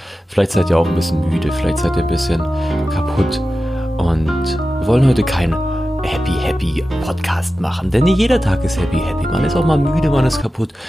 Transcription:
0.53 1.43 F2 medium
0.53 0.74 D#4 medium
0.76 0.85 B3 medium
0.84 0.99 F3 medium
0.84 0.99 G#3 medium
0.84 1.29 C4 medium
0.84 0.99 D#4 medium
0.84 0.99 G4 medium
1.31 1.45 F3 soft
1.31 1.46 G#3 medium
1.31 1.46 D#4 medium
1.31 1.46 G4 medium
1.46 2.36 C2 medium
1.46 1.76 D#4 medium
1.78 2.36 F4 medium
2.39 3.29 D2 medium
2.39 2.83 D#4 medium
2.69 2.85 D3 medium
2.69 2.85 G#3 medium
2.69 2.85 C4 medium
2.69 2.85 F#4 medium
2.88 3.15 D4 medium
3.17 3.32 D3 medium
3.17 3.32 G#3 medium
3.17 4.06 C4 medium
3.17 3.32 C4 medium
3.17 3.32 F#4 medium
3.32 4.22 A1 medium
4.26 4.84 C#2 medium
4.26 4.54 G3 medium
4.26 4.54 C4 medium
4.26 4.55 F4 medium
4.26 4.56 F4 loud
4.59 5.01 D#4 medium
4.88 5.03 D#2 medium
5.02 5.18 C2 medium
5.02 5.18 G3 medium
5.02 5.18 C4 medium
5.02 5.18 F4 medium
5.19 6.09 G#1 medium
5.19 5.35 C#4 medium
5.52 5.99 D#4 loud
5.99 6.57 F#4 medium
6.12 7.02 C2 medium
6.12 6.40 A#3 medium
6.12 6.41 D#4 medium
6.12 6.41 F#4 medium
6.90 7.05 F3 medium
6.90 7.05 D#4 medium
6.90 7.05 A4 medium
6.90 7.05 C5 medium
7.06 7.79 F2 medium
7.83 7.98 C2 medium
7.98 8.88 A#1 medium
7.98 8.15 D#4 loud
8.31 8.74 C#4 medium
8.77 9.36 A#3 medium
8.77 9.37 C#4 medium
8.77 9.37 G#4 medium
8.77 9.37 C5 medium
8.92 9.82 F1 medium
8.92 9.22 D#4 medium
9.24 9.83 F4 loud
9.38 9.86 A#3 medium
9.38 9.86 C#4 medium
9.38 9.86 G#4 medium
9.38 9.86 C5 medium
9.85 10.42 G1 medium
9.85 10.29 D#4 medium
10.16 10.31 F3 medium
10.16 10.31 A#3 medium
10.16 10.31 D4 medium
10.33 10.42 D4 medium

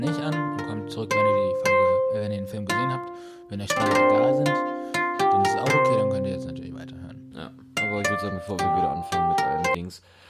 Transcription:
0.00 0.59 C3 soft
0.00 2.67 D3 medium
0.00 1.90 A#3 soft
0.00 0.75 C5 medium
0.00 1.38 D5 medium
0.07 2.16 D4 soft
0.32 2.42 F4 soft
0.59 2.68 A#4 soft
1.11 1.65 C5 medium
1.65 3.63 C5 medium
2.69 3.81 F4 medium
3.70 5.54 D5 loud
3.76 6.76 C4 soft
3.76 6.59 D4 soft
3.81 4.45 F4 medium
3.86 5.19 G4 medium
3.91 5.44 A#4 medium
3.95 5.69 C5 medium
4.46 4.94 F4 medium
4.94 7.47 F4 medium
5.19 7.55 G4 medium
5.45 7.57 A#4 medium
5.66 8.83 C3 medium
5.66 7.68 C5 medium
7.77 9.43 F5 medium
8.04 9.74 D5 medium
8.59 8.90 G4 medium
8.90 9.12 F4 medium
9.12 9.74 G4 medium
9.38 9.74 A#4 medium
9.64 9.74 C5 medium

